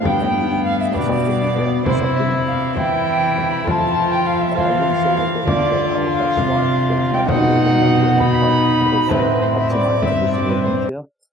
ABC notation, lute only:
X:1
M:6/8
L:1/8
Q:3/8=66
K:Gmix
V:1 name="Lute"
[DGB]3 [DGB]3 | [E,Cc]3 [CEc]3 | [A,Fc]3 [A,cf]3 | [A,Fd]6 |
[B,^D^d]3 [B,Dd]3 | [CEA]6 |]
V:2 name="Lute" clef=bass
G,,3 B,,3 | C,3 E,3 | F,3 E,3 | D,3 C,3 |
B,,6 | A,,3 G,,3 |]